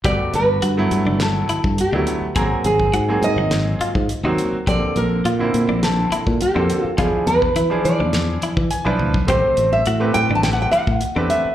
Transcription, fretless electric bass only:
0.04 G1
0.34 G1
0.63 G2
0.91 G2
1.06 G1
1.49 muted fretless electric bass stroke
1.64 G2
1.92 D2
2.21 muted fretless electric bass stroke
2.36 G#1
2.65 G#1
2.93 G#2
3.22 G#2
3.36 G#1
3.80 muted fretless electric bass stroke
3.95 G#2
4.23 D#2
4.53 muted fretless electric bass stroke
4.67 A#1
4.96 A#1
5.25 A#2
5.54 A#2
5.68 A#1
6.11 muted fretless electric bass stroke
6.27 A#2
6.56 F2
6.85 muted fretless electric bass stroke
6.98 E2
7.27 E2
7.56 E3
7.85 E3
8.00 E2
8.43 muted fretless electric bass stroke
8.57 E3
8.86 B1
9.00 D2
9.14 B1
9.29 A1
9.58 A1
9.87 A2
10.15 A2
10.29 A1
10.72 muted fretless electric bass stroke
10.87 A2
11.16 E2
11.45 muted fretless electric bass stroke

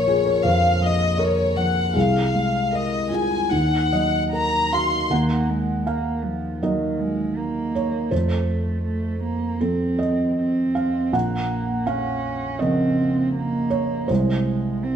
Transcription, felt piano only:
Already playing: A#1 F3 A#4 C#5
0.07 F4 G#4
0.25 A#4
0.44 F2 C5
0.82 F3
1.18 A#4 C#5
1.57 F3
1.94 C2 G#4
2.35 G#3
2.72 A#4
3.10 F4 G#4
3.51 D#2 D#4
3.93 F#3 D#5
4.33 A#4
4.73 F#4 F5
5.10 D#2 F#5
5.87 F5
6.62 F#3 D#4 A#4 D#5
7.75 C#5
8.11 F2 C5
9.61 F3 C4 A4
9.99 D#5
10.75 F5
11.12 A#1 F#5
11.87 F5
12.59 C#3 F3 A#4 D#5
13.70 C#5
14.08 C2 C5

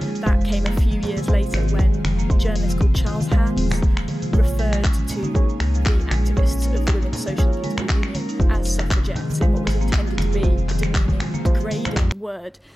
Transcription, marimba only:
0.01 G#3
0.27 G#3
0.52 F3
0.66 A#3
0.92 F3
1.17 C3
1.29 C4
1.54 D#3
1.79 G#3
2.05 F3
2.19 A#3
2.45 F3
2.70 C3
2.82 C4
3.07 D#3
3.32 G#3
3.57 F3
3.71 A#3
3.97 F3
4.22 C3
4.33 F4
4.59 G#3
4.84 C#4
5.10 A#3
5.24 D#4
5.50 A#3
5.75 F3
5.86 F4
6.12 G#3
6.37 C#4
6.63 A#3
6.77 D#4
7.02 A#3
7.27 F3
7.39 F4
7.64 G#3
7.90 C#4
8.15 A#3
8.29 D#4
8.54 F3
8.80 C3
8.91 C4
9.16 D#3
9.42 G#3
9.67 F3
9.81 A#3
10.07 F3
10.32 C3
10.44 C4
10.69 D#3
10.95 G#3
11.20 F3
11.34 A#3
11.60 F3
11.85 F4
11.96 C4

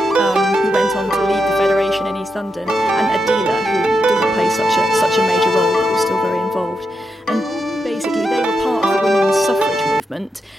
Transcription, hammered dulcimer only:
Already playing: D3 E4 A4
1.08 G3
1.30 D4
1.50 G4
1.69 A4
1.89 D5
2.66 A2
4.20 A2
4.60 E3
4.98 A3
5.36 B3
5.75 E4
8.80 G3

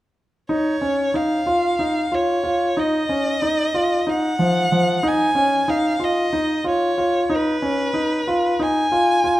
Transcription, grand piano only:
0.49 D#4
0.81 C#4
1.14 D#4
1.46 F4
1.79 D#4
2.12 F4
2.44 F4
2.77 D#4
3.09 C#4
3.42 D#4
3.74 F4
4.07 D#4
4.39 F3
4.72 F3
5.03 D#4
5.35 C#4
5.68 D#4
6.00 F4
6.33 D#4
6.64 F4
6.98 F4
7.30 D#4
7.62 C#4
7.94 D#4
8.27 F4
8.59 D#4
8.92 F4
9.24 F4

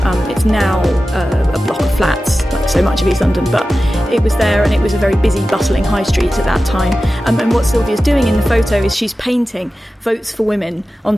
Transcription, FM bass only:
0.01 G#1
0.13 A#1
0.60 F2
0.73 C2
1.44 G#1
1.56 G#2
1.92 D#1
2.03 G#1
2.27 D#1
2.98 A#1
3.22 A#1
3.46 A#2
3.82 G#1
3.94 A#1
4.41 F2
4.54 C2
5.25 G#1
5.37 G#2
5.73 D#1
5.84 G#1
6.08 D#1
6.79 A#1
7.03 A#1
7.27 A#2
7.63 G#1
7.74 A#1
8.22 F2
8.35 C2

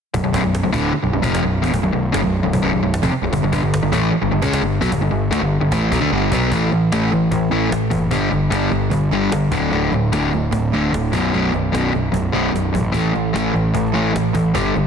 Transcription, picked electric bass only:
0.14 B0
0.23 B0
0.34 B0
0.44 B0
0.64 B0
0.74 D1
0.94 muted picked electric bass stroke
1.04 B0
1.13 B0
1.24 F1
1.42 B0
1.63 E1
1.73 B0
1.83 B0
1.93 B0
2.14 F#1
2.24 B0
2.44 B0
2.53 B0
2.63 B0
2.73 B0
2.83 B0
3.03 F1
3.13 muted picked electric bass stroke
3.22 B0
3.33 G1
3.43 G1
3.53 G1
3.63 G1
3.82 G1
3.93 A1
4.12 muted picked electric bass stroke
4.22 G1
4.33 G1
4.43 C#2
4.61 G1
4.82 B1
4.92 G1
5.01 G1
5.12 G1
5.31 D2
5.41 G1
5.61 G1
5.72 A1
5.91 B1
6.01 D2
6.11 G1
6.31 B1
6.52 A1
6.73 A1
6.92 A1
7.12 A1
7.31 A1
7.51 A1
7.71 A1
7.91 F#1
8.11 G1
8.31 G1
8.51 G1
8.71 G1
8.91 G1
9.11 G1
9.30 G1
9.51 D1
9.72 D1
9.91 D1
10.12 D1
10.33 D1
10.52 D1
10.73 D1
10.92 D1
11.13 B0
11.34 B0
11.53 B0
11.74 B0
11.93 B0
12.14 B0
12.34 B0
12.54 B0
12.74 A1
12.94 A1
13.15 A1
13.35 A1
13.55 A1
13.75 A1
13.95 A1
14.15 A1
14.34 A1
14.55 G1
14.75 G1

